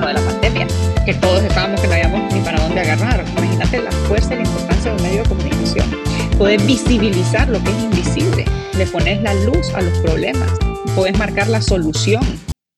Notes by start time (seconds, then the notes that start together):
Already playing: G3 A3 C4 G4 C5 E5 A5 E6
0.02 E4 F4 A4 C5
0.16 F2 A4, open hi-hat, ride, shaker
0.29 muted slap bass stroke, closed hi-hat, shaker
0.43 F1, kick, snare, closed hi-hat, ride, cowbell, shaker
0.56 E4 F4 A4 C5
0.69 F2, open hi-hat, ride, shaker
0.83 muted clean electric guitar stroke, closed hi-hat, shaker
0.96 F1 E5, kick, closed hi-hat, ride, shaker
1.10 snare
1.23 F2 G3 A3 C4 E4 F4 A4 C5 D5, open hi-hat, ride, cowbell, shaker
1.37 closed hi-hat, shaker
1.50 F1 E5, kick, snare, closed hi-hat, ride, shaker
1.63 E4 F4 A4 C5
1.77 F2 C5, open hi-hat, ride, shaker
1.90 closed hi-hat, cowbell, shaker
2.03 A1 G3 A3 C4 E4 C5 G5 E6, kick, closed hi-hat, ride, shaker
2.16 E4 G4 A4 C5
2.30 A2, open hi-hat, ride, shaker
2.44 muted slap bass stroke, closed hi-hat, shaker
2.57 A1, kick, snare, open hi-hat, ride, cowbell, shaker
2.70 E4 G4 A4 C5
2.84 A2, open hi-hat, ride, shaker
2.97 muted clean electric guitar stroke, closed hi-hat, shaker
3.11 A1, kick, closed hi-hat, ride, shaker
3.25 snare
3.37 A2 G3 A3 C4 E4 G4 A4 C5, open hi-hat, ride, cowbell, shaker
3.52 closed hi-hat, shaker
3.64 A1, kick, snare, closed hi-hat, ride, shaker
3.77 E4 G4 A4 C5
3.91 D2 D4 F4 A4 C5 D6, open hi-hat, ride, shaker
4.05 closed hi-hat, cowbell, shaker
4.17 D2 F3 A3 C4 E5, kick, closed hi-hat, ride, shaker
4.31 D4 F4 A4 C5
4.45 A1, open hi-hat, ride, shaker
4.58 muted slap bass stroke, closed hi-hat, shaker
4.71 D2, kick, snare, closed hi-hat, ride, cowbell, shaker
4.85 D4 F4 A4 C5
4.98 A1, open hi-hat, ride, shaker
5.12 muted clean electric guitar stroke, closed hi-hat, shaker
5.25 D2, kick, closed hi-hat, ride, shaker
5.38 snare
5.51 A1 F3 A3 C4 D4 E4 F4 A4 D5, open hi-hat, ride, cowbell, shaker
5.65 closed hi-hat, shaker
5.79 D2, kick, snare, closed hi-hat, ride, shaker
5.92 D4 F4 A4 C5
6.05 A1, open hi-hat, ride, shaker
6.19 closed hi-hat, cowbell, shaker
6.31 A#1 A3 C4 D4 E4 E5 A5, kick, closed hi-hat, ride, shaker
6.45 D4 E4 A4 C5
6.59 A#2, open hi-hat, ride, shaker
6.72 muted slap bass stroke, closed hi-hat, shaker
6.85 A#1, kick, snare, open hi-hat, ride, cowbell, shaker
6.99 D4 E4 A4 C5
7.13 A#2, open hi-hat, ride, shaker
7.25 muted clean electric guitar stroke, closed hi-hat, shaker
7.39 A#1, kick, closed hi-hat, ride, shaker
7.53 snare
7.66 A#2 D4 E4 A4 C5, open hi-hat, ride, cowbell, shaker
7.79 muted slap bass stroke, closed hi-hat, shaker
7.92 A#1, snare, closed hi-hat, high tom, ride, shaker
8.06 D4 E4 A4 C5, high tom
8.20 A#2, open hi-hat, ride, shaker
8.33 closed hi-hat, mid tom, cowbell, shaker
8.46 F1 G4, kick, closed hi-hat, crash, shaker
8.73 F2 F4, open hi-hat, shaker
8.86 muted slap bass stroke, closed hi-hat, shaker
8.99 F1 D5, kick, snare, closed hi-hat, cowbell, shaker
9.27 F2 C5, open hi-hat, shaker
9.41 closed hi-hat, shaker
9.54 F1 C5, kick, closed hi-hat, shaker
9.68 snare, shaker
9.80 F2 A4, open hi-hat, cowbell, shaker
9.94 closed hi-hat, shaker
10.07 F1, kick, snare, closed hi-hat, shaker
10.22 shaker
10.33 F2 A4, open hi-hat, shaker
10.47 closed hi-hat, cowbell, shaker
10.61 A1 G4, kick, closed hi-hat, shaker
10.75 shaker
10.87 A2, open hi-hat, shaker
11.01 muted slap bass stroke, closed hi-hat, shaker
11.14 A1, kick, snare, open hi-hat, cowbell, shaker
11.28 shaker
11.40 A2, open hi-hat, shaker
11.55 closed hi-hat, shaker
11.68 A1, kick, closed hi-hat, shaker
11.81 shaker
11.95 A2, open hi-hat, cowbell, shaker
12.08 closed hi-hat, shaker
12.21 A1, kick, snare, closed hi-hat, shaker
12.35 shaker
12.48 D2, open hi-hat, shaker